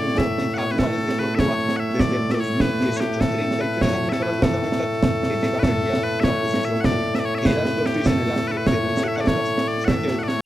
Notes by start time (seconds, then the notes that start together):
Already playing: A2 A3 D5
0.08 snare
0.18 E5, concert bass drum, snare
0.38 snare
0.48 snare
0.54 C#5 F#5
0.69 B4, snare
0.79 A4, concert bass drum, snare
0.99 snare
1.09 snare
1.19 B4
1.35 E5, concert bass drum, snare
1.39 C#5
1.59 snare
1.69 snare
1.76 E5 F#5
1.90 snare
1.99 D5, concert bass drum, snare
2.30 E5, snare
2.34 D5
2.40 C#5
2.50 snare
2.60 B4, concert bass drum, snare
2.81 snare
2.90 snare
2.97 G4 C#5, snare
3.11 snare
3.21 A4, concert bass drum, snare
3.41 snare
3.51 snare
3.61 B4
3.72 snare
3.81 C#5, concert bass drum, snare
4.02 snare
4.09 A4 E5, snare
4.22 B4
4.32 snare
4.42 A4, concert bass drum, snare
4.62 snare
4.72 snare
4.92 snare
5.03 concert bass drum, snare
5.23 snare
5.33 snare
5.43 snare
5.53 snare
5.59 B4, concert bass drum, snare
5.63 A4
5.83 snare
5.93 snare
6.03 B4
6.20 C#5 E5, concert bass drum, snare
6.44 snare
6.54 snare
6.65 E5
6.74 snare
6.81 F#5, concert bass drum, snare
6.85 D5
7.15 E5, snare
7.19 D5
7.25 C#5
7.35 C#5 E5, snare
7.45 B4, concert bass drum, snare
7.65 snare
7.76 snare
7.86 G4, snare
7.96 snare
8.06 A4, concert bass drum, snare
8.26 snare
8.36 snare
8.47 A4 B4
8.57 B4
8.67 C#5, concert bass drum, snare
8.87 snare
8.97 snare
9.04 F#5
9.08 E5
9.16 F#5, snare
9.20 D5
9.27 C#5, concert bass drum, snare
9.58 snare
9.68 D5
9.78 snare
9.85 E5 F#5, concert bass drum, snare
10.08 snare
10.18 F#5, snare
10.23 D5
10.28 C#5, snare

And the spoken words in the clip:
jugó en Jaguares de Córdoba desde el 2018. 33 años para el guardameta que llega a pelear la posición con Gerardo Ortiz en el arco del Once Caldas. ¿Sabe que